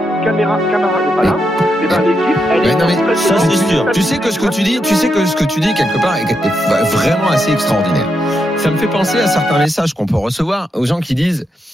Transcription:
0, 0, Header, 1, 3, 480
1, 0, Start_track
1, 0, Key_signature, 4, "minor"
1, 0, Tempo, 530973
1, 1239, Time_signature, 4, 2, 24, 8
1, 8725, End_track
2, 0, Start_track
2, 0, Title_t, "Supersaw synth"
2, 0, Program_c, 0, 81
2, 518, Note_on_c, 0, 66, 99
2, 1143, Note_off_c, 0, 66, 0
2, 1239, Note_on_c, 0, 69, 111
2, 1863, Note_off_c, 0, 69, 0
2, 1959, Note_on_c, 0, 66, 104
2, 2583, Note_off_c, 0, 66, 0
2, 2678, Note_on_c, 0, 64, 102
2, 3303, Note_off_c, 0, 64, 0
2, 4359, Note_on_c, 0, 63, 101
2, 4983, Note_off_c, 0, 63, 0
2, 5079, Note_on_c, 0, 80, 114
2, 5703, Note_off_c, 0, 80, 0
2, 5798, Note_on_c, 0, 76, 100
2, 6423, Note_off_c, 0, 76, 0
2, 6520, Note_on_c, 0, 75, 106
2, 7144, Note_off_c, 0, 75, 0
2, 8199, Note_on_c, 0, 78, 102
2, 8725, Note_off_c, 0, 78, 0
2, 8725, End_track
3, 0, Start_track
3, 0, Title_t, "Analog synth pad"
3, 0, Program_c, 1, 89
3, 0, Note_on_c, 1, 52, 81
3, 0, Note_on_c, 1, 56, 77
3, 0, Note_on_c, 1, 61, 74
3, 0, Note_on_c, 1, 66, 92
3, 1204, Note_off_c, 1, 52, 0
3, 1204, Note_off_c, 1, 56, 0
3, 1204, Note_off_c, 1, 61, 0
3, 1221, Note_off_c, 1, 66, 0
3, 1239, Note_on_c, 1, 54, 81
3, 1239, Note_on_c, 1, 57, 78
3, 1239, Note_on_c, 1, 61, 73
3, 1239, Note_on_c, 1, 69, 91
3, 4566, Note_off_c, 1, 54, 0
3, 4566, Note_off_c, 1, 57, 0
3, 4566, Note_off_c, 1, 61, 0
3, 4566, Note_off_c, 1, 69, 0
3, 5079, Note_on_c, 1, 56, 75
3, 5079, Note_on_c, 1, 61, 78
3, 5080, Note_on_c, 1, 52, 81
3, 5080, Note_on_c, 1, 68, 92
3, 8725, Note_off_c, 1, 52, 0
3, 8725, Note_off_c, 1, 56, 0
3, 8725, Note_off_c, 1, 61, 0
3, 8725, Note_off_c, 1, 68, 0
3, 8725, End_track
0, 0, End_of_file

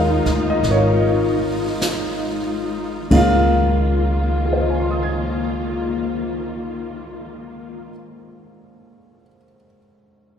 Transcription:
0, 0, Header, 1, 5, 480
1, 0, Start_track
1, 0, Key_signature, -5, "major"
1, 0, Tempo, 1119403
1, 268, Tempo, 1190476
1, 748, Tempo, 1290323
1, 1228, Time_signature, 4, 2, 24, 8
1, 1228, Tempo, 1327434
1, 3861, End_track
2, 0, Start_track
2, 0, Title_t, "Grand piano"
2, 0, Program_c, 0, 0
2, 0, Control_c, 0, 64, 127
2, 0, Note_on_c, 0, 56, 43
2, 0, Note_on_c, 0, 58, 39
2, 0, Note_on_c, 0, 63, 39
2, 0, Note_on_c, 0, 65, 46
2, 0, Note_on_c, 0, 68, 57
2, 0, Note_on_c, 0, 70, 53
2, 0, Note_on_c, 0, 73, 65
2, 0, Note_on_c, 0, 75, 61
2, 0, Note_on_c, 0, 77, 76
2, 209, Note_off_c, 0, 77, 0
2, 214, Note_off_c, 0, 75, 0
2, 214, Note_on_c, 0, 75, 67
2, 277, Note_off_c, 0, 75, 0
2, 291, Note_off_c, 0, 70, 0
2, 297, Note_on_c, 0, 70, 43
2, 298, Note_off_c, 0, 65, 0
2, 303, Note_off_c, 0, 73, 0
2, 303, Note_on_c, 0, 73, 60
2, 304, Note_on_c, 0, 65, 45
2, 741, Note_off_c, 0, 68, 0
2, 1062, Note_off_c, 0, 73, 0
2, 1223, Note_off_c, 0, 56, 0
2, 1225, Note_off_c, 0, 58, 0
2, 1227, Note_off_c, 0, 70, 0
2, 1227, Note_on_c, 0, 49, 57
2, 1228, Note_on_c, 0, 56, 52
2, 1229, Note_off_c, 0, 63, 0
2, 1230, Note_off_c, 0, 65, 0
2, 1231, Note_on_c, 0, 58, 51
2, 1232, Control_c, 0, 64, 0
2, 1234, Note_on_c, 0, 63, 49
2, 1236, Note_on_c, 0, 65, 61
2, 1250, Note_on_c, 0, 77, 70
2, 1300, Control_c, 0, 64, 127
2, 1716, Note_on_c, 0, 68, 37
2, 1742, Note_on_c, 0, 72, 37
2, 1770, Note_on_c, 0, 75, 34
2, 1804, Note_on_c, 0, 80, 33
2, 1840, Note_on_c, 0, 84, 34
2, 1879, Note_on_c, 0, 87, 31
2, 1923, Note_on_c, 0, 92, 29
2, 2956, Note_off_c, 0, 49, 0
2, 2958, Note_off_c, 0, 56, 0
2, 2960, Note_off_c, 0, 58, 0
2, 2964, Note_off_c, 0, 63, 0
2, 2965, Note_off_c, 0, 65, 0
2, 2965, Note_off_c, 0, 77, 0
2, 3431, Note_off_c, 0, 68, 0
2, 3457, Note_off_c, 0, 72, 0
2, 3485, Note_off_c, 0, 75, 0
2, 3519, Note_off_c, 0, 80, 0
2, 3555, Note_off_c, 0, 84, 0
2, 3594, Note_off_c, 0, 87, 0
2, 3638, Note_off_c, 0, 92, 0
2, 3861, End_track
3, 0, Start_track
3, 0, Title_t, "String section"
3, 0, Program_c, 1, 48
3, 0, Note_on_c, 1, 56, 55
3, 0, Note_on_c, 1, 63, 64
3, 0, Note_on_c, 1, 65, 67
3, 1214, Note_off_c, 1, 63, 0
3, 1216, Note_off_c, 1, 65, 0
3, 1218, Note_off_c, 1, 56, 0
3, 1220, Note_on_c, 1, 51, 58
3, 1220, Note_on_c, 1, 58, 56
3, 1227, Note_on_c, 1, 65, 71
3, 2935, Note_off_c, 1, 51, 0
3, 2936, Note_off_c, 1, 58, 0
3, 2942, Note_off_c, 1, 65, 0
3, 3861, End_track
4, 0, Start_track
4, 0, Title_t, "Upright bass"
4, 0, Program_c, 2, 32
4, 0, Note_on_c, 2, 39, 51
4, 95, Note_off_c, 2, 39, 0
4, 110, Note_on_c, 2, 38, 51
4, 258, Note_off_c, 2, 38, 0
4, 270, Note_on_c, 2, 32, 68
4, 1214, Note_off_c, 2, 32, 0
4, 1230, Note_on_c, 2, 37, 73
4, 2945, Note_off_c, 2, 37, 0
4, 3861, End_track
5, 0, Start_track
5, 0, Title_t, "Drums"
5, 111, Note_on_c, 9, 38, 27
5, 154, Note_off_c, 9, 38, 0
5, 272, Note_on_c, 9, 25, 35
5, 272, Note_on_c, 9, 38, 27
5, 312, Note_off_c, 9, 38, 0
5, 748, Note_on_c, 9, 38, 43
5, 748, Note_on_c, 9, 44, 54
5, 785, Note_off_c, 9, 38, 0
5, 785, Note_off_c, 9, 44, 0
5, 1229, Note_on_c, 9, 49, 49
5, 1230, Note_on_c, 9, 36, 41
5, 1265, Note_off_c, 9, 49, 0
5, 1266, Note_off_c, 9, 36, 0
5, 1615, Note_off_c, 9, 25, 0
5, 3861, End_track
0, 0, End_of_file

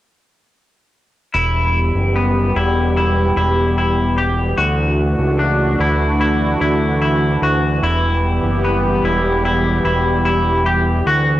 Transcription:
0, 0, Header, 1, 4, 480
1, 0, Start_track
1, 0, Key_signature, 1, "minor"
1, 0, Tempo, 810811
1, 793, Time_signature, 4, 2, 24, 8
1, 6744, End_track
2, 0, Start_track
2, 0, Title_t, "Clean electric guitar"
2, 0, Program_c, 0, 27
2, 792, Note_on_c, 0, 64, 71
2, 1273, Note_off_c, 0, 64, 0
2, 1277, Note_on_c, 0, 59, 68
2, 1515, Note_off_c, 0, 59, 0
2, 1518, Note_on_c, 0, 64, 63
2, 1751, Note_off_c, 0, 64, 0
2, 1758, Note_on_c, 0, 64, 69
2, 1988, Note_off_c, 0, 64, 0
2, 1996, Note_on_c, 0, 64, 66
2, 2230, Note_off_c, 0, 64, 0
2, 2237, Note_on_c, 0, 64, 66
2, 2471, Note_off_c, 0, 64, 0
2, 2473, Note_on_c, 0, 67, 65
2, 2706, Note_off_c, 0, 67, 0
2, 2709, Note_on_c, 0, 66, 83
2, 3191, Note_off_c, 0, 66, 0
2, 3192, Note_on_c, 0, 62, 70
2, 3432, Note_off_c, 0, 62, 0
2, 3436, Note_on_c, 0, 64, 59
2, 3668, Note_off_c, 0, 64, 0
2, 3675, Note_on_c, 0, 64, 71
2, 3908, Note_off_c, 0, 64, 0
2, 3915, Note_on_c, 0, 64, 65
2, 4147, Note_off_c, 0, 64, 0
2, 4154, Note_on_c, 0, 64, 67
2, 4393, Note_off_c, 0, 64, 0
2, 4399, Note_on_c, 0, 66, 70
2, 4635, Note_off_c, 0, 66, 0
2, 4638, Note_on_c, 0, 64, 81
2, 5115, Note_off_c, 0, 64, 0
2, 5118, Note_on_c, 0, 59, 70
2, 5355, Note_off_c, 0, 59, 0
2, 5358, Note_on_c, 0, 64, 64
2, 5590, Note_off_c, 0, 64, 0
2, 5597, Note_on_c, 0, 64, 70
2, 5825, Note_off_c, 0, 64, 0
2, 5832, Note_on_c, 0, 64, 70
2, 6063, Note_off_c, 0, 64, 0
2, 6070, Note_on_c, 0, 64, 69
2, 6309, Note_off_c, 0, 64, 0
2, 6311, Note_on_c, 0, 67, 66
2, 6551, Note_off_c, 0, 67, 0
2, 6553, Note_on_c, 0, 66, 79
2, 6744, Note_off_c, 0, 66, 0
2, 6744, End_track
3, 0, Start_track
3, 0, Title_t, "Analog synth pad"
3, 0, Program_c, 1, 89
3, 789, Note_on_c, 1, 67, 79
3, 792, Note_on_c, 1, 55, 63
3, 794, Note_on_c, 1, 52, 72
3, 795, Note_on_c, 1, 59, 65
3, 2692, Note_off_c, 1, 67, 0
3, 2693, Note_off_c, 1, 55, 0
3, 2695, Note_off_c, 1, 59, 0
3, 2712, Note_on_c, 1, 66, 83
3, 2714, Note_on_c, 1, 57, 74
3, 2716, Note_on_c, 1, 62, 65
3, 4613, Note_off_c, 1, 66, 0
3, 4614, Note_off_c, 1, 57, 0
3, 4615, Note_off_c, 1, 62, 0
3, 4644, Note_on_c, 1, 59, 69
3, 4645, Note_on_c, 1, 55, 66
3, 4645, Note_on_c, 1, 67, 77
3, 6539, Note_off_c, 1, 59, 0
3, 6540, Note_off_c, 1, 55, 0
3, 6540, Note_off_c, 1, 67, 0
3, 6555, Note_on_c, 1, 57, 74
3, 6555, Note_on_c, 1, 62, 70
3, 6556, Note_on_c, 1, 66, 83
3, 6744, Note_off_c, 1, 52, 0
3, 6744, Note_off_c, 1, 57, 0
3, 6744, Note_off_c, 1, 62, 0
3, 6744, Note_off_c, 1, 66, 0
3, 6744, End_track
4, 0, Start_track
4, 0, Title_t, "Analog synth bass"
4, 0, Program_c, 2, 38
4, 797, Note_on_c, 2, 28, 101
4, 1137, Note_off_c, 2, 28, 0
4, 1154, Note_on_c, 2, 30, 79
4, 1495, Note_off_c, 2, 30, 0
4, 1514, Note_on_c, 2, 28, 86
4, 1970, Note_off_c, 2, 28, 0
4, 1994, Note_on_c, 2, 28, 96
4, 2690, Note_off_c, 2, 28, 0
4, 2710, Note_on_c, 2, 38, 99
4, 3054, Note_off_c, 2, 38, 0
4, 3071, Note_on_c, 2, 37, 89
4, 3414, Note_off_c, 2, 37, 0
4, 3430, Note_on_c, 2, 38, 93
4, 3888, Note_off_c, 2, 38, 0
4, 3911, Note_on_c, 2, 38, 88
4, 4368, Note_off_c, 2, 38, 0
4, 4394, Note_on_c, 2, 38, 90
4, 4621, Note_off_c, 2, 38, 0
4, 4633, Note_on_c, 2, 28, 97
4, 4975, Note_off_c, 2, 28, 0
4, 4993, Note_on_c, 2, 30, 75
4, 5335, Note_off_c, 2, 30, 0
4, 5350, Note_on_c, 2, 28, 95
4, 5808, Note_off_c, 2, 28, 0
4, 5831, Note_on_c, 2, 28, 87
4, 6528, Note_off_c, 2, 28, 0
4, 6551, Note_on_c, 2, 38, 94
4, 6744, Note_off_c, 2, 38, 0
4, 6744, End_track
0, 0, End_of_file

